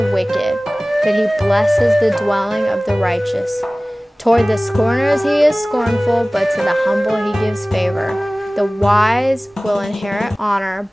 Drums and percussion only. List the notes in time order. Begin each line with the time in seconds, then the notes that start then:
0.30 darbuka ka
0.67 darbuka tek
1.40 darbuka dum
1.78 darbuka dum
2.15 darbuka tek
2.89 darbuka dum
3.27 darbuka ka
3.63 darbuka tek
4.37 riq, darbuka dum
4.74 riq, darbuka dum
5.11 riq, darbuka tek
5.49 riq, darbuka ka
5.86 riq, darbuka dum
6.05 riq
6.24 riq, darbuka ka
6.42 riq
6.59 riq, darbuka tek
7.34 riq, darbuka dum
7.53 riq
7.71 riq, darbuka dum
8.08 riq, darbuka tek
8.46 riq
8.82 riq, darbuka dum
9.02 darbuka ka
9.19 riq, darbuka ka
9.39 darbuka ka
9.56 riq, darbuka tek
9.66 riq
9.75 riq
9.84 riq
9.94 riq
10.02 riq
10.12 riq
10.21 riq
10.30 riq, darbuka dum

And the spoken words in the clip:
wicked, but he blesses the dwelling of the righteous. Toward the scorners he is scornful, but to the humble he gives favor. The wise will inherit honor,